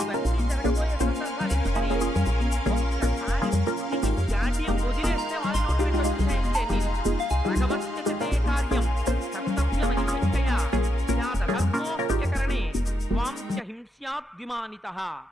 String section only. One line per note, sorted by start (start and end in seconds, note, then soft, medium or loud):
0.00 1.15 G#3 medium
0.00 0.92 D#4 medium
0.25 4.28 C#4 medium
0.37 4.28 G#5 medium
0.51 5.74 A#4 medium
4.28 9.76 D#4 medium
4.66 9.94 G#4 medium
8.31 12.35 C#4 medium
8.45 13.60 A#4 medium
8.45 12.35 G#5 medium
12.35 13.60 D#4 medium
12.65 13.60 G#3 medium
13.08 13.60 G5 medium